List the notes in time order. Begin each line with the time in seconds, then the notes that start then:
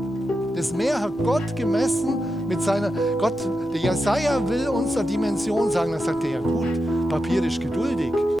Already playing: C2 C4 E4
0.29 G4
0.74 E4
1.19 A1
1.63 E4
2.08 C4
2.53 E4
2.97 B4
3.40 E4
3.83 C#2
4.28 E4
4.71 C#4
5.14 E4
5.57 G#4
6.00 E4
6.44 E2
6.88 E4
7.30 B3
7.71 E4
8.13 G#4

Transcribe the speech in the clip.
Das Meer hat Gott gemessen mit seiner, Gott, der Jesaja will uns eine Dimension sagen, dann sagt er, ja gut, Papier ist geduldig.